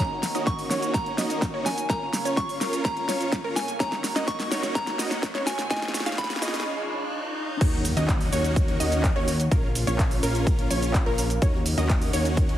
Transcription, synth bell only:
0.00 A#5
0.47 C#6
0.94 A#5
1.66 G#5
1.90 A#5
2.37 C#6
2.85 A#5
3.56 G#5
3.80 A#5
4.28 C#6
4.75 A#5
5.47 G#5
5.70 G#5
6.18 B5

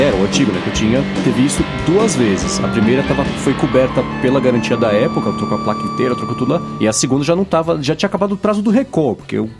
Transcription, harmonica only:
2.44 D5
2.64 F5
2.85 A5
3.06 A5
3.72 D6
3.90 C6
4.13 A5
4.35 C6
4.56 A5
4.74 D6

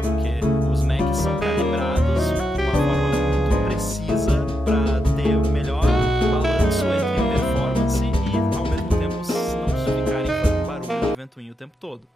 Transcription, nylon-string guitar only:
Already playing: C#3
0.03 A3 E4 G#4
0.42 C#3 A3 E4 G#4
0.99 G3 C#4 F4
1.18 D#3
1.57 G3 C#4 F4
1.96 A#2
2.15 F#3 C4 E4
2.73 C#3 F3 B3 D4
3.12 F3 B3 D4
3.50 G#2 F3 B3 D4
4.08 A3 E4 G#4
4.28 C#3
4.66 A3 E4 G#4
5.05 C#3
5.24 A3 E4 G#4
5.82 B2 A3 D#4 G#4
6.21 A3 D#4 G#4
6.59 F#2 A3 D#4 G#4
7.17 G3 A#3 E4
7.36 C3
7.75 G3 A#3 E4
8.13 G2
8.33 G3 A#3 E4
8.90 F3 C4 D#4 G#4
9.29 C4 D#4 G#4
9.68 C3
9.87 C4 D#4 G#4
10.06 C4 D#4 G#4
10.45 F3 C4 D#4 G#4
11.02 C4 D#4 G#4

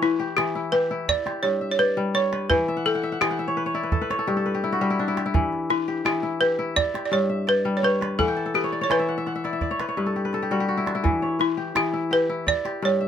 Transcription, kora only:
Already playing: E3 A3 E4 F#4 G4 A4 C#5
0.02 B4
0.20 G4
0.38 E3
0.55 E4
0.73 G4
0.91 E4
1.08 D5
1.26 G4
1.43 G2
1.61 E5
1.79 D5
1.97 G3
2.14 C#5
2.32 B4
2.50 E3
2.68 E5
2.77 F#5
2.86 G5
2.95 F#5
3.03 E5
3.12 F#5
3.21 E3 G5
3.31 F#5
3.39 E5
3.48 C#5
3.57 B4
3.66 C#5
3.75 E4 D5
3.83 B4
3.92 A4
4.01 B4
4.10 C#5
4.19 A4
4.27 G2 G4
4.37 A4
4.46 B4
4.54 G4
4.64 E4
4.72 F#4
4.81 G3 G4
4.90 E4
4.99 D4
5.08 E4
5.17 G4
5.26 E4
5.34 E3
5.70 B4
5.88 G4
6.05 E3
6.23 E4
6.41 G4
6.59 E4
6.76 D5
6.94 G4
7.12 G2
7.29 E5
7.47 D5
7.65 G3
7.83 C#5
8.01 B4
8.19 E3 F#5
8.28 G5
8.36 A5
8.46 A4
8.54 B4
8.64 C#5
8.72 D5
8.81 C#5
8.90 E3 D5
8.99 E5
9.09 F#5
9.18 E5
9.27 F#5
9.36 E5
9.45 E4 D5
9.53 E5
9.62 D5
9.71 C#5
9.80 B4
9.89 C#5
9.97 G2 B4
10.06 A4
10.16 G4
10.25 B4
10.34 A4
10.43 G4
10.51 G3 F#4
10.60 G4
10.68 F#4
10.77 E4
10.86 D4
10.95 E4
11.04 E3
11.22 C#5
11.39 B4
11.57 G4
11.75 E3
11.93 E4
12.11 G4
12.29 E4
12.47 D5
12.65 G4
12.82 G2
13.01 E5

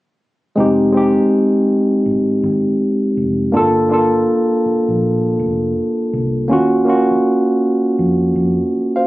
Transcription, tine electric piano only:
0.56 G#3 C4 D#4
0.60 G4
0.92 G#3 C4 D#4
0.97 G4
3.52 A#3 D4 F4
3.57 A4
3.89 A#3 D4 F4
3.94 A4
6.48 A#3 C#4 F4
6.53 F#4
6.85 A#3 C#4 F4
6.89 F#4
8.96 C5 F5

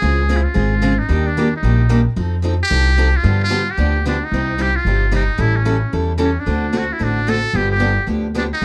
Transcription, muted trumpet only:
Already playing: G#4
0.37 E4
0.44 F4
0.99 D#4
1.27 D4
1.56 D#4
2.63 G4
3.17 F4
3.44 F4
3.71 G4
4.08 D4
4.25 D#4
4.62 G4
4.76 F4
5.15 D#4
5.41 E4
5.56 C#4
6.25 C#4
6.40 D4
6.78 F#4
6.93 E4
7.03 D4
7.29 A4
7.56 G4
7.72 G4
8.38 D4
8.53 D#4

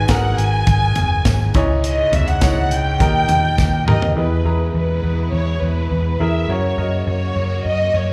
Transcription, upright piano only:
Already playing: G#2 D#3 F#4 G#4 B4
0.09 F#4 G#4 A#4
1.55 G#2 D#4 E4 C#5
2.41 D#4 E4 C#5
3.00 A#2 D#4 G4 A#4
3.88 D#4 G4 A#4
4.16 B2 E4 G#4 B4
4.45 E4 G#4 A#5
6.20 E4 G#4 A#4
6.49 C#3 F#4 A#4 C#5
6.78 F#4 A#4 D#5

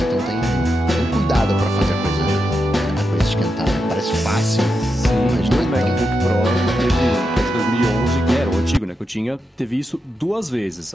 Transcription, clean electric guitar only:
Already playing: E2 B2 E3 B3 E4 G#4
0.18 E2 B2 E3 B3 E4 G#4
1.34 G2 D3 G3 B3 D4 G4
2.03 G2 D3 G3 B3 D4 G4
3.19 A2 E3 A3 C#4 A4
3.89 A2 E3 A3 C#4 A4
5.04 B2 F#3 B3 D#4 F#4
5.74 B2 F#3 B3 D#4 F#4
6.90 E2 B2 E3 B3 E4 G#4
7.59 E2 B2 E3 B3 E4 G#4
8.74 G2

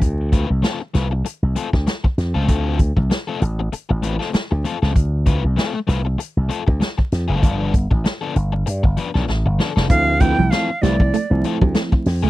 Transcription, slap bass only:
0.02 D2
0.50 C2
0.95 C2
1.43 C2
1.73 D2
2.18 F2
2.35 C#2
2.48 D2
2.97 C2
3.42 A1
3.90 A1
4.34 muted slap bass stroke
4.51 D2
4.82 C#2
4.96 D2
5.44 C2
5.88 C2
6.37 C2
6.68 D2
7.12 F2
7.29 F#1
7.43 G1
7.91 A1
8.36 G1
8.67 G2
8.84 G1
9.15 B1
9.28 A1
9.45 G1
9.76 F1
9.90 D2
10.38 C2
10.83 C2
11.31 C2
11.62 D2
12.06 F2
12.23 C#2

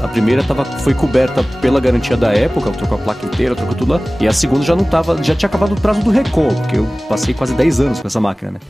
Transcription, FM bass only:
0.30 G#2
0.40 B2
0.79 B1
0.89 C#2
1.38 C#2
1.62 C#2
2.11 G#2
2.35 C#2
2.60 F#1
2.98 F#2
3.33 F#2
3.58 F#2
4.20 C#2
4.69 C#2
4.79 D#2
5.28 D#2
5.53 D#2
6.01 A#1
6.26 D#2
6.50 B2
6.88 B1
7.23 B1
7.48 B1

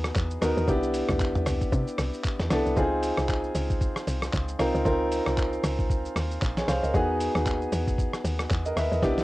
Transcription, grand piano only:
Already playing: B3 D#4 F#4 G#4
0.41 B3 D#4 F#4 A#4
0.68 B3 D4 E4 G4
2.50 B3 D4 E4 A4
2.77 C4 D#4 F4 G#4
4.59 C4 D#4 F4 A#4
4.85 C4 D#4 F4 A#4
6.57 G#4 C#5
6.68 C5 F5
6.83 A#4 D#5
6.94 B3 D#4 F#4 G#4
8.66 A#4 D#5
8.77 B4 E5
8.92 A#4 D#5
9.02 B3 D4 E4 G4

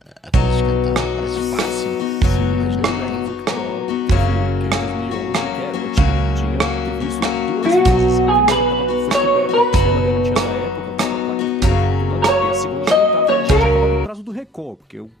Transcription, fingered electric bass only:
0.34 B1
2.22 F#1
4.10 F#1
5.98 C#2
7.86 B1
9.74 F#1
11.62 F#1
13.50 C#2

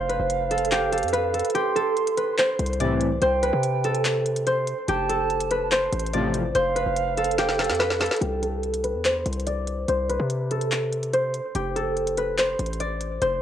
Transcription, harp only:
Already playing: G4 A4 C5 D5
0.09 B4
0.51 A4
0.72 G4
0.92 A4
1.13 B4
1.34 A4
1.55 G4
1.76 A4
2.17 B4
2.38 C5
2.80 D5
3.22 C5
3.43 B4
3.85 A4
4.47 C5
4.89 G4
5.09 A4
5.51 B4
5.72 C5
6.13 D5
6.55 C5
6.76 B4
7.18 A4
7.39 G4
7.59 A4
7.80 B4
8.00 A4
8.21 G4
8.42 A4
8.84 B4
9.05 C5
9.47 D5
9.89 C5
10.09 B4
10.51 A4
11.13 C5
11.55 G4
11.76 A4
12.18 B4
12.38 C5
12.80 D5
13.22 C5

